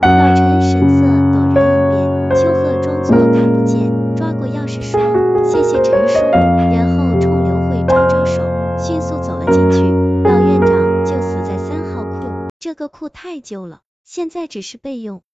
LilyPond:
<<
  \new Staff \with { instrumentName = "Grand piano" } { \time 4/4 \key f \phrygian \tempo 4 = 77 ges''2 des''4 c''4 | bes'2~ bes'16 aes'16 ges'16 aes'16 bes'16 c''16 des''16 ees''16 | f''2 <c'' aes'' c''' f'''>2 | bes'4 aes'8 bes'2 r8 | }
  \new Staff \with { instrumentName = "Grand piano" } { \clef bass \time 4/4 \key f \phrygian ges,4 des2. | <bes, aes des' f'>1 | f,4 c2. | ges,4 ges2. | }
>>